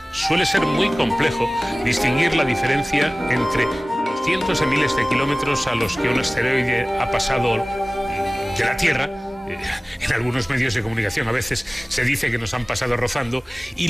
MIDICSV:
0, 0, Header, 1, 6, 480
1, 0, Start_track
1, 0, Key_signature, -3, "minor"
1, 0, Tempo, 349447
1, 786, Time_signature, 4, 2, 24, 8
1, 15453, End_track
2, 0, Start_track
2, 0, Title_t, "Flute"
2, 0, Program_c, 0, 73
2, 308, Note_on_c, 0, 79, 93
2, 754, Note_off_c, 0, 79, 0
2, 789, Note_on_c, 0, 84, 93
2, 1234, Note_off_c, 0, 84, 0
2, 1506, Note_on_c, 0, 82, 91
2, 2224, Note_on_c, 0, 79, 84
2, 2245, Note_off_c, 0, 82, 0
2, 2450, Note_off_c, 0, 79, 0
2, 2459, Note_on_c, 0, 78, 86
2, 2541, Note_off_c, 0, 78, 0
2, 2702, Note_on_c, 0, 80, 81
2, 2928, Note_off_c, 0, 80, 0
2, 2937, Note_on_c, 0, 79, 78
2, 3165, Note_off_c, 0, 79, 0
2, 3177, Note_on_c, 0, 79, 96
2, 4086, Note_off_c, 0, 79, 0
2, 4134, Note_on_c, 0, 79, 88
2, 4613, Note_on_c, 0, 84, 102
2, 4633, Note_off_c, 0, 79, 0
2, 5099, Note_off_c, 0, 84, 0
2, 5330, Note_on_c, 0, 82, 90
2, 5560, Note_off_c, 0, 82, 0
2, 5575, Note_on_c, 0, 84, 88
2, 6025, Note_off_c, 0, 84, 0
2, 6053, Note_on_c, 0, 82, 86
2, 6136, Note_off_c, 0, 82, 0
2, 6297, Note_on_c, 0, 84, 99
2, 8162, Note_off_c, 0, 84, 0
2, 8452, Note_on_c, 0, 79, 80
2, 13340, Note_off_c, 0, 79, 0
2, 15453, End_track
3, 0, Start_track
3, 0, Title_t, "Grand piano"
3, 0, Program_c, 1, 0
3, 778, Note_on_c, 1, 58, 76
3, 787, Note_on_c, 1, 62, 70
3, 794, Note_on_c, 1, 63, 65
3, 798, Note_on_c, 1, 67, 82
3, 950, Note_off_c, 1, 58, 0
3, 955, Note_off_c, 1, 62, 0
3, 958, Note_off_c, 1, 63, 0
3, 960, Note_off_c, 1, 67, 0
3, 1019, Note_on_c, 1, 58, 86
3, 1027, Note_on_c, 1, 62, 78
3, 1035, Note_on_c, 1, 63, 79
3, 1042, Note_on_c, 1, 67, 90
3, 1443, Note_off_c, 1, 58, 0
3, 1447, Note_off_c, 1, 62, 0
3, 1451, Note_off_c, 1, 63, 0
3, 1455, Note_off_c, 1, 67, 0
3, 1625, Note_on_c, 1, 58, 72
3, 1631, Note_on_c, 1, 62, 66
3, 1640, Note_on_c, 1, 63, 60
3, 1644, Note_on_c, 1, 67, 84
3, 1746, Note_off_c, 1, 58, 0
3, 1749, Note_off_c, 1, 62, 0
3, 1753, Note_off_c, 1, 63, 0
3, 1755, Note_off_c, 1, 67, 0
3, 2339, Note_on_c, 1, 58, 71
3, 2346, Note_on_c, 1, 63, 71
3, 2351, Note_on_c, 1, 64, 68
3, 2357, Note_on_c, 1, 67, 78
3, 2595, Note_off_c, 1, 58, 0
3, 2598, Note_off_c, 1, 63, 0
3, 2601, Note_off_c, 1, 64, 0
3, 2604, Note_off_c, 1, 67, 0
3, 2706, Note_on_c, 1, 60, 75
3, 2710, Note_on_c, 1, 62, 64
3, 2715, Note_on_c, 1, 65, 71
3, 2723, Note_on_c, 1, 68, 85
3, 3042, Note_off_c, 1, 60, 0
3, 3045, Note_off_c, 1, 62, 0
3, 3047, Note_off_c, 1, 65, 0
3, 3051, Note_off_c, 1, 68, 0
3, 3177, Note_on_c, 1, 60, 65
3, 3186, Note_on_c, 1, 62, 73
3, 3189, Note_on_c, 1, 65, 67
3, 3196, Note_on_c, 1, 72, 80
3, 3662, Note_off_c, 1, 60, 0
3, 3666, Note_off_c, 1, 62, 0
3, 3668, Note_off_c, 1, 65, 0
3, 3671, Note_off_c, 1, 72, 0
3, 4372, Note_on_c, 1, 59, 76
3, 4380, Note_on_c, 1, 63, 73
3, 4389, Note_on_c, 1, 65, 60
3, 4396, Note_on_c, 1, 70, 81
3, 4547, Note_off_c, 1, 59, 0
3, 4551, Note_off_c, 1, 63, 0
3, 4555, Note_off_c, 1, 65, 0
3, 4559, Note_off_c, 1, 70, 0
3, 4614, Note_on_c, 1, 62, 80
3, 4618, Note_on_c, 1, 63, 72
3, 4628, Note_on_c, 1, 67, 73
3, 4636, Note_on_c, 1, 70, 84
3, 4788, Note_off_c, 1, 62, 0
3, 4790, Note_off_c, 1, 63, 0
3, 4795, Note_off_c, 1, 67, 0
3, 4799, Note_off_c, 1, 70, 0
3, 4854, Note_on_c, 1, 62, 84
3, 4861, Note_on_c, 1, 63, 83
3, 4867, Note_on_c, 1, 67, 84
3, 4877, Note_on_c, 1, 70, 89
3, 5279, Note_off_c, 1, 62, 0
3, 5282, Note_off_c, 1, 63, 0
3, 5286, Note_off_c, 1, 67, 0
3, 5290, Note_off_c, 1, 70, 0
3, 5453, Note_on_c, 1, 62, 72
3, 5462, Note_on_c, 1, 63, 67
3, 5468, Note_on_c, 1, 67, 62
3, 5474, Note_on_c, 1, 70, 79
3, 5962, Note_off_c, 1, 62, 0
3, 5967, Note_off_c, 1, 63, 0
3, 5969, Note_off_c, 1, 67, 0
3, 5973, Note_off_c, 1, 70, 0
3, 6168, Note_on_c, 1, 62, 83
3, 6174, Note_on_c, 1, 63, 67
3, 6179, Note_on_c, 1, 67, 71
3, 6187, Note_on_c, 1, 70, 93
3, 6427, Note_off_c, 1, 62, 0
3, 6430, Note_off_c, 1, 63, 0
3, 6433, Note_off_c, 1, 67, 0
3, 6437, Note_off_c, 1, 70, 0
3, 6520, Note_on_c, 1, 62, 81
3, 6529, Note_on_c, 1, 63, 68
3, 6534, Note_on_c, 1, 67, 73
3, 6542, Note_on_c, 1, 70, 82
3, 6867, Note_off_c, 1, 62, 0
3, 6871, Note_off_c, 1, 63, 0
3, 6874, Note_off_c, 1, 67, 0
3, 6878, Note_off_c, 1, 70, 0
3, 7005, Note_on_c, 1, 62, 83
3, 7010, Note_on_c, 1, 63, 78
3, 7020, Note_on_c, 1, 67, 75
3, 7023, Note_on_c, 1, 70, 95
3, 7684, Note_off_c, 1, 62, 0
3, 7686, Note_off_c, 1, 63, 0
3, 7691, Note_off_c, 1, 67, 0
3, 7693, Note_off_c, 1, 70, 0
3, 8200, Note_on_c, 1, 62, 90
3, 8205, Note_on_c, 1, 63, 70
3, 8213, Note_on_c, 1, 67, 79
3, 8220, Note_on_c, 1, 70, 96
3, 8378, Note_off_c, 1, 62, 0
3, 8380, Note_off_c, 1, 63, 0
3, 8384, Note_off_c, 1, 67, 0
3, 8388, Note_off_c, 1, 70, 0
3, 8413, Note_on_c, 1, 62, 67
3, 8441, Note_on_c, 1, 63, 65
3, 8469, Note_on_c, 1, 67, 69
3, 8497, Note_on_c, 1, 70, 84
3, 14282, Note_off_c, 1, 62, 0
3, 14296, Note_off_c, 1, 63, 0
3, 14310, Note_off_c, 1, 67, 0
3, 14324, Note_off_c, 1, 70, 0
3, 15453, End_track
4, 0, Start_track
4, 0, Title_t, "Tenor saxophone"
4, 0, Program_c, 2, 66
4, 794, Note_on_c, 2, 60, 86
4, 1237, Note_off_c, 2, 60, 0
4, 1518, Note_on_c, 2, 58, 75
4, 2223, Note_on_c, 2, 55, 71
4, 2244, Note_off_c, 2, 58, 0
4, 2459, Note_off_c, 2, 55, 0
4, 2467, Note_on_c, 2, 54, 73
4, 2575, Note_off_c, 2, 54, 0
4, 2700, Note_on_c, 2, 56, 74
4, 2926, Note_off_c, 2, 56, 0
4, 2942, Note_on_c, 2, 55, 70
4, 3167, Note_off_c, 2, 55, 0
4, 3188, Note_on_c, 2, 55, 76
4, 4092, Note_off_c, 2, 55, 0
4, 4131, Note_on_c, 2, 55, 72
4, 4608, Note_on_c, 2, 60, 74
4, 4628, Note_off_c, 2, 55, 0
4, 5096, Note_off_c, 2, 60, 0
4, 5340, Note_on_c, 2, 58, 73
4, 5565, Note_off_c, 2, 58, 0
4, 5581, Note_on_c, 2, 60, 78
4, 6028, Note_off_c, 2, 60, 0
4, 6068, Note_on_c, 2, 58, 68
4, 6175, Note_off_c, 2, 58, 0
4, 6299, Note_on_c, 2, 60, 80
4, 8163, Note_off_c, 2, 60, 0
4, 8459, Note_on_c, 2, 55, 80
4, 13343, Note_off_c, 2, 55, 0
4, 15453, End_track
5, 0, Start_track
5, 0, Title_t, "Upright bass"
5, 0, Program_c, 3, 32
5, 790, Note_on_c, 3, 36, 88
5, 1458, Note_off_c, 3, 36, 0
5, 1512, Note_on_c, 3, 37, 86
5, 2180, Note_off_c, 3, 37, 0
5, 2230, Note_on_c, 3, 38, 99
5, 3350, Note_off_c, 3, 38, 0
5, 3425, Note_on_c, 3, 31, 83
5, 4095, Note_off_c, 3, 31, 0
5, 4143, Note_on_c, 3, 36, 90
5, 5264, Note_off_c, 3, 36, 0
5, 5342, Note_on_c, 3, 43, 85
5, 6012, Note_off_c, 3, 43, 0
5, 6061, Note_on_c, 3, 36, 93
5, 7181, Note_off_c, 3, 36, 0
5, 7258, Note_on_c, 3, 43, 78
5, 7705, Note_off_c, 3, 43, 0
5, 7744, Note_on_c, 3, 38, 69
5, 7965, Note_off_c, 3, 38, 0
5, 7980, Note_on_c, 3, 36, 96
5, 8404, Note_off_c, 3, 36, 0
5, 8455, Note_on_c, 3, 36, 82
5, 14303, Note_off_c, 3, 36, 0
5, 15453, End_track
6, 0, Start_track
6, 0, Title_t, "Drums"
6, 783, Note_on_c, 9, 60, 68
6, 791, Note_on_c, 9, 63, 29
6, 921, Note_off_c, 9, 60, 0
6, 929, Note_off_c, 9, 63, 0
6, 1022, Note_on_c, 9, 60, 35
6, 1026, Note_on_c, 9, 75, 66
6, 1029, Note_on_c, 9, 63, 32
6, 1160, Note_off_c, 9, 60, 0
6, 1163, Note_off_c, 9, 75, 0
6, 1166, Note_off_c, 9, 63, 0
6, 1267, Note_on_c, 9, 60, 55
6, 1268, Note_on_c, 9, 63, 93
6, 1404, Note_off_c, 9, 60, 0
6, 1406, Note_off_c, 9, 63, 0
6, 1744, Note_on_c, 9, 60, 61
6, 1746, Note_on_c, 9, 63, 31
6, 1748, Note_on_c, 9, 75, 60
6, 1882, Note_off_c, 9, 60, 0
6, 1884, Note_off_c, 9, 63, 0
6, 1885, Note_off_c, 9, 75, 0
6, 1984, Note_on_c, 9, 60, 34
6, 1987, Note_on_c, 9, 63, 32
6, 2121, Note_off_c, 9, 60, 0
6, 2125, Note_off_c, 9, 63, 0
6, 2224, Note_on_c, 9, 60, 66
6, 2224, Note_on_c, 9, 61, 87
6, 2226, Note_on_c, 9, 63, 35
6, 2361, Note_off_c, 9, 60, 0
6, 2361, Note_off_c, 9, 61, 0
6, 2363, Note_off_c, 9, 63, 0
6, 2467, Note_on_c, 9, 60, 29
6, 2605, Note_off_c, 9, 60, 0
6, 2704, Note_on_c, 9, 63, 35
6, 2706, Note_on_c, 9, 60, 64
6, 2707, Note_on_c, 9, 75, 64
6, 2842, Note_off_c, 9, 63, 0
6, 2844, Note_off_c, 9, 60, 0
6, 2845, Note_off_c, 9, 75, 0
6, 2945, Note_on_c, 9, 63, 30
6, 2948, Note_on_c, 9, 60, 28
6, 3082, Note_off_c, 9, 63, 0
6, 3085, Note_off_c, 9, 60, 0
6, 3180, Note_on_c, 9, 63, 96
6, 3187, Note_on_c, 9, 60, 53
6, 3317, Note_off_c, 9, 63, 0
6, 3324, Note_off_c, 9, 60, 0
6, 3421, Note_on_c, 9, 63, 31
6, 3422, Note_on_c, 9, 75, 65
6, 3425, Note_on_c, 9, 60, 31
6, 3559, Note_off_c, 9, 63, 0
6, 3560, Note_off_c, 9, 75, 0
6, 3562, Note_off_c, 9, 60, 0
6, 3661, Note_on_c, 9, 63, 31
6, 3662, Note_on_c, 9, 60, 66
6, 3798, Note_off_c, 9, 63, 0
6, 3800, Note_off_c, 9, 60, 0
6, 3905, Note_on_c, 9, 63, 30
6, 3906, Note_on_c, 9, 60, 33
6, 4043, Note_off_c, 9, 60, 0
6, 4043, Note_off_c, 9, 63, 0
6, 4139, Note_on_c, 9, 75, 68
6, 4142, Note_on_c, 9, 63, 88
6, 4145, Note_on_c, 9, 60, 75
6, 4145, Note_on_c, 9, 61, 88
6, 4276, Note_off_c, 9, 75, 0
6, 4279, Note_off_c, 9, 63, 0
6, 4282, Note_off_c, 9, 60, 0
6, 4282, Note_off_c, 9, 61, 0
6, 4623, Note_on_c, 9, 60, 65
6, 4627, Note_on_c, 9, 63, 34
6, 4761, Note_off_c, 9, 60, 0
6, 4764, Note_off_c, 9, 63, 0
6, 4858, Note_on_c, 9, 75, 60
6, 4861, Note_on_c, 9, 60, 33
6, 4864, Note_on_c, 9, 63, 29
6, 4995, Note_off_c, 9, 75, 0
6, 4999, Note_off_c, 9, 60, 0
6, 5001, Note_off_c, 9, 63, 0
6, 5101, Note_on_c, 9, 60, 56
6, 5104, Note_on_c, 9, 63, 88
6, 5239, Note_off_c, 9, 60, 0
6, 5242, Note_off_c, 9, 63, 0
6, 5579, Note_on_c, 9, 60, 61
6, 5583, Note_on_c, 9, 63, 29
6, 5583, Note_on_c, 9, 75, 70
6, 5716, Note_off_c, 9, 60, 0
6, 5720, Note_off_c, 9, 63, 0
6, 5720, Note_off_c, 9, 75, 0
6, 5821, Note_on_c, 9, 60, 36
6, 5828, Note_on_c, 9, 63, 30
6, 5958, Note_off_c, 9, 60, 0
6, 5965, Note_off_c, 9, 63, 0
6, 6060, Note_on_c, 9, 60, 73
6, 6060, Note_on_c, 9, 61, 78
6, 6071, Note_on_c, 9, 63, 36
6, 6197, Note_off_c, 9, 60, 0
6, 6197, Note_off_c, 9, 61, 0
6, 6208, Note_off_c, 9, 63, 0
6, 6302, Note_on_c, 9, 60, 33
6, 6440, Note_off_c, 9, 60, 0
6, 6539, Note_on_c, 9, 60, 62
6, 6540, Note_on_c, 9, 75, 66
6, 6549, Note_on_c, 9, 63, 34
6, 6677, Note_off_c, 9, 60, 0
6, 6678, Note_off_c, 9, 75, 0
6, 6686, Note_off_c, 9, 63, 0
6, 6784, Note_on_c, 9, 60, 33
6, 6786, Note_on_c, 9, 63, 33
6, 6921, Note_off_c, 9, 60, 0
6, 6924, Note_off_c, 9, 63, 0
6, 7021, Note_on_c, 9, 60, 66
6, 7022, Note_on_c, 9, 63, 97
6, 7158, Note_off_c, 9, 60, 0
6, 7159, Note_off_c, 9, 63, 0
6, 7257, Note_on_c, 9, 60, 37
6, 7260, Note_on_c, 9, 75, 67
6, 7261, Note_on_c, 9, 63, 33
6, 7394, Note_off_c, 9, 60, 0
6, 7397, Note_off_c, 9, 75, 0
6, 7398, Note_off_c, 9, 63, 0
6, 7495, Note_on_c, 9, 60, 61
6, 7500, Note_on_c, 9, 63, 30
6, 7632, Note_off_c, 9, 60, 0
6, 7637, Note_off_c, 9, 63, 0
6, 7735, Note_on_c, 9, 60, 33
6, 7737, Note_on_c, 9, 63, 33
6, 7872, Note_off_c, 9, 60, 0
6, 7874, Note_off_c, 9, 63, 0
6, 7972, Note_on_c, 9, 75, 63
6, 7977, Note_on_c, 9, 60, 67
6, 7977, Note_on_c, 9, 61, 81
6, 7977, Note_on_c, 9, 63, 91
6, 8109, Note_off_c, 9, 75, 0
6, 8114, Note_off_c, 9, 60, 0
6, 8114, Note_off_c, 9, 61, 0
6, 8114, Note_off_c, 9, 63, 0
6, 8450, Note_on_c, 9, 75, 87
6, 8456, Note_on_c, 9, 61, 93
6, 8457, Note_on_c, 9, 64, 103
6, 8587, Note_off_c, 9, 75, 0
6, 8593, Note_off_c, 9, 61, 0
6, 8595, Note_off_c, 9, 64, 0
6, 15453, End_track
0, 0, End_of_file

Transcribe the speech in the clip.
Suele ser muy complejo distinguir la diferencia entre los cientos de miles de kilómetros a los que un asteroide ha pasado mm, de la Tierra, eh, en algunos medios de comunicación a veces se dice que nos han pasado rozando, y